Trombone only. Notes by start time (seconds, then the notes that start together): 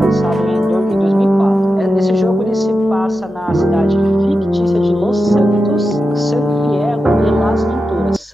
0.03 A3
0.91 G3
1.81 F#3
2.44 A3
3.57 G3
4.44 F3
5.06 G#3
5.92 D3
7.09 A3
7.98 G3